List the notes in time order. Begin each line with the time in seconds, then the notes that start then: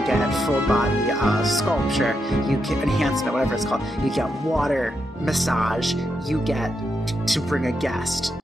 Already playing: E3 G3 C#4 E4 G4 G#4 G5
0.12 C#2 C#3 G#3 C#4 E4 E5 E6, concert bass drum, snare
0.29 C#2 C#3 E3
0.48 C#2 C#3 E4 E5 E6, snare
0.67 G#1 G#2 D#3 G#3 C4 F4 G#4 G#5 G#6, concert bass drum, snare, crash
0.85 G#1 G#2 D#3 D#4
1.04 C#4, snare
1.20 G#1 G#2 G#3 C4 F4 F5 F6, concert bass drum, snare
1.40 G#1 G#2 D#3, snare
1.57 G#1 G#2 C3 D#4 D#5 D#6, snare
1.76 C#2 C#3 E3 G#3 C#4 E4 C#5 C#6, concert bass drum, snare
1.95 C#2 C#3 E3 D#4
2.16 E4
2.31 C#2 C#3 G#3 C#4, concert bass drum, snare
2.49 C#2 C#3 E3 D#4
2.67 C#2 C#3 C#4 E4 C#5 C#6, snare
2.86 G#1 G#2 D#3 G#3 C4 D#4 F4 G#4 C5 C6, concert bass drum, snare, crash
3.05 G#1 G#2 D#3
3.24 A#3 A#4 A#5, snare
3.40 G#1 G#2 G#3 D#4 G#4 G#5, concert bass drum, snare
3.61 G#1 G#2 D#3, snare
3.79 G#1 G#2 C3 A#3 A#4 A#5, snare
3.97 C#2 C#3 E3 G#3 E4 G#4 G#5, concert bass drum, snare
4.17 C#2 C#3 E3
4.27 G3 G4 G5
4.34 G#3 G#4 G#5
4.54 C2 C3 A#3 C4 G4 A#4 A#5, concert bass drum, snare
4.74 C2 C3 A#3
4.94 C2 C3 G3
5.14 F1 F2 A3 C4 D4 F4 F5 A5
5.32 A3 C4
5.42 G4 G5
5.49 F3 A3 C4 A4 C5 A5
5.69 F1 F2 A3 C4 F4 F5
5.87 A3 C4
5.99 A#4 A#5
6.05 F3 A3 C4 A4 C5 A5
6.23 A1 A2 A3 C#4 A4 E5 A5
6.43 A3 C#4
6.52 G4 G5
6.61 E3 A3 C#4 A4 C#5 A5
6.79 A1 A2 A3 C#4 E4 G4 G5
6.98 A3 C#4
7.09 F4 F5
7.16 E3 A3 C#4 E4 C#5 E5
7.34 F1 F2 A3 C4 F4 F5 A5
7.54 A3 C4
7.63 G4 G5
7.71 F3 A3 C4 A4 C5 A5
7.87 F1 F2 A3 C4 F4
7.92 F5
8.08 A3 C4
8.17 A#4 A#5
8.25 F3 A3 C4 A4 C5 A5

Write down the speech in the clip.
get full body uh, sculpture. You can enhancement, whatever it's called. You get water massage. You get t- to bring a guest.